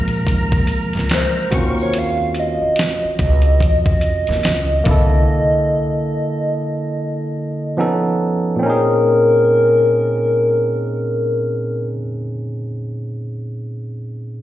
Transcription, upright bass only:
0, 0, Header, 1, 3, 480
1, 0, Start_track
1, 0, Key_signature, -5, "minor"
1, 0, Tempo, 833333
1, 1118, Time_signature, 4, 2, 24, 8
1, 8308, End_track
2, 0, Start_track
2, 0, Title_t, "Upright bass"
2, 0, Program_c, 0, 32
2, 0, Note_on_c, 0, 34, 89
2, 139, Note_off_c, 0, 34, 0
2, 157, Note_on_c, 0, 39, 96
2, 378, Note_off_c, 0, 39, 0
2, 546, Note_on_c, 0, 37, 96
2, 632, Note_off_c, 0, 37, 0
2, 880, Note_on_c, 0, 39, 106
2, 1482, Note_off_c, 0, 39, 0
2, 1840, Note_on_c, 0, 37, 98
2, 2059, Note_off_c, 0, 37, 0
2, 2077, Note_on_c, 0, 41, 98
2, 2298, Note_off_c, 0, 41, 0
2, 2469, Note_on_c, 0, 39, 100
2, 2553, Note_off_c, 0, 39, 0
2, 2563, Note_on_c, 0, 37, 93
2, 2781, Note_off_c, 0, 37, 0
2, 2803, Note_on_c, 0, 36, 117
2, 3021, Note_off_c, 0, 36, 0
2, 8308, End_track
3, 0, Start_track
3, 0, Title_t, "Muted upright bass strokes"
3, 1509, Note_on_c, 9, 29, 56
3, 1566, Note_off_c, 9, 29, 0
3, 1750, Note_on_c, 9, 29, 50
3, 1807, Note_off_c, 9, 29, 0
3, 8308, End_track
0, 0, End_of_file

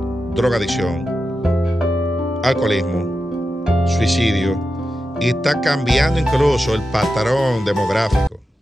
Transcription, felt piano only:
0, 0, Header, 1, 2, 480
1, 0, Start_track
1, 0, Key_signature, 0, "major"
1, 0, Tempo, 741656
1, 937, Time_signature, 6, 3, 24, 8
1, 5354, End_track
2, 0, Start_track
2, 0, Title_t, "Felt piano"
2, 0, Program_c, 0, 0
2, 0, Control_c, 0, 64, 127
2, 0, Note_on_c, 0, 43, 62
2, 0, Note_on_c, 0, 48, 55
2, 0, Note_on_c, 0, 55, 50
2, 0, Note_on_c, 0, 59, 47
2, 0, Note_on_c, 0, 64, 56
2, 0, Note_on_c, 0, 67, 54
2, 0, Note_on_c, 0, 71, 78
2, 0, Note_on_c, 0, 76, 100
2, 198, Note_off_c, 0, 55, 0
2, 208, Note_on_c, 0, 55, 58
2, 423, Note_off_c, 0, 71, 0
2, 433, Note_off_c, 0, 64, 0
2, 434, Note_off_c, 0, 67, 0
2, 443, Note_off_c, 0, 48, 0
2, 443, Note_on_c, 0, 48, 54
2, 445, Note_on_c, 0, 79, 63
2, 674, Note_off_c, 0, 79, 0
2, 681, Note_off_c, 0, 55, 0
2, 689, Note_off_c, 0, 76, 0
2, 689, Note_on_c, 0, 76, 68
2, 691, Note_on_c, 0, 55, 55
2, 909, Note_off_c, 0, 59, 0
2, 912, Note_off_c, 0, 43, 0
2, 916, Note_off_c, 0, 48, 0
2, 916, Note_off_c, 0, 76, 0
2, 927, Note_off_c, 0, 55, 0
2, 928, Note_on_c, 0, 53, 64
2, 936, Note_on_c, 0, 72, 67
2, 937, Note_on_c, 0, 76, 91
2, 940, Note_on_c, 0, 68, 67
2, 946, Control_c, 0, 64, 0
2, 1049, Control_c, 0, 64, 127
2, 1165, Note_off_c, 0, 68, 0
2, 1171, Note_on_c, 0, 74, 97
2, 1175, Note_on_c, 0, 68, 65
2, 1177, Note_on_c, 0, 60, 50
2, 1185, Note_off_c, 0, 76, 0
2, 1415, Note_on_c, 0, 62, 51
2, 1632, Note_off_c, 0, 72, 0
2, 1646, Note_off_c, 0, 60, 0
2, 1647, Note_off_c, 0, 68, 0
2, 1650, Note_on_c, 0, 72, 78
2, 1656, Note_on_c, 0, 60, 59
2, 1656, Note_on_c, 0, 68, 51
2, 1669, Note_off_c, 0, 74, 0
2, 1892, Note_off_c, 0, 53, 0
2, 1901, Note_on_c, 0, 53, 59
2, 2135, Note_off_c, 0, 60, 0
2, 2145, Note_on_c, 0, 60, 51
2, 2349, Note_off_c, 0, 72, 0
2, 2351, Note_off_c, 0, 62, 0
2, 2352, Note_off_c, 0, 68, 0
2, 2371, Note_on_c, 0, 77, 98
2, 2380, Note_on_c, 0, 48, 60
2, 2380, Note_on_c, 0, 68, 67
2, 2381, Note_on_c, 0, 74, 69
2, 2608, Note_off_c, 0, 60, 0
2, 2618, Note_on_c, 0, 60, 51
2, 2834, Note_off_c, 0, 53, 0
2, 2861, Note_on_c, 0, 62, 48
2, 3088, Note_off_c, 0, 60, 0
2, 3097, Note_on_c, 0, 60, 53
2, 3309, Note_off_c, 0, 77, 0
2, 3314, Note_off_c, 0, 68, 0
2, 3314, Note_off_c, 0, 74, 0
2, 3339, Note_on_c, 0, 74, 63
2, 3342, Note_on_c, 0, 53, 52
2, 3562, Note_off_c, 0, 74, 0
2, 3578, Note_off_c, 0, 60, 0
2, 3585, Note_on_c, 0, 79, 66
2, 3588, Note_on_c, 0, 60, 53
2, 3794, Note_off_c, 0, 48, 0
2, 3795, Note_off_c, 0, 62, 0
2, 3803, Note_off_c, 0, 79, 0
2, 3806, Note_off_c, 0, 53, 0
2, 3813, Note_on_c, 0, 79, 99
2, 3816, Note_off_c, 0, 60, 0
2, 3817, Note_on_c, 0, 48, 57
2, 3824, Note_on_c, 0, 76, 63
2, 3827, Note_on_c, 0, 71, 66
2, 3828, Control_c, 0, 64, 0
2, 3945, Control_c, 0, 64, 127
2, 4039, Note_off_c, 0, 79, 0
2, 4053, Note_off_c, 0, 76, 0
2, 4054, Note_on_c, 0, 81, 109
2, 4063, Note_on_c, 0, 76, 70
2, 4064, Note_on_c, 0, 55, 49
2, 4300, Note_on_c, 0, 64, 45
2, 4517, Note_off_c, 0, 71, 0
2, 4535, Note_on_c, 0, 67, 57
2, 4540, Note_off_c, 0, 76, 0
2, 4545, Note_on_c, 0, 83, 91
2, 4548, Note_on_c, 0, 79, 64
2, 4550, Note_on_c, 0, 76, 66
2, 4551, Note_off_c, 0, 81, 0
2, 4764, Note_off_c, 0, 64, 0
2, 4773, Note_on_c, 0, 64, 54
2, 4996, Note_off_c, 0, 55, 0
2, 4998, Note_off_c, 0, 67, 0
2, 5007, Note_on_c, 0, 67, 53
2, 5026, Note_on_c, 0, 81, 85
2, 5036, Note_off_c, 0, 83, 0
2, 5232, Note_off_c, 0, 48, 0
2, 5238, Note_off_c, 0, 76, 0
2, 5238, Note_off_c, 0, 79, 0
2, 5250, Note_on_c, 0, 43, 61
2, 5269, Note_off_c, 0, 81, 0
2, 5274, Note_on_c, 0, 79, 103
2, 5278, Note_on_c, 0, 71, 71
2, 5279, Note_on_c, 0, 76, 72
2, 5354, Note_off_c, 0, 43, 0
2, 5354, Note_off_c, 0, 64, 0
2, 5354, Note_off_c, 0, 67, 0
2, 5354, Note_off_c, 0, 71, 0
2, 5354, Note_off_c, 0, 76, 0
2, 5354, Note_off_c, 0, 79, 0
2, 5354, End_track
0, 0, End_of_file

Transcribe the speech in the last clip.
drogadicción, alcoholismo, suicidio, y está cambiando incluso el patrón demográfico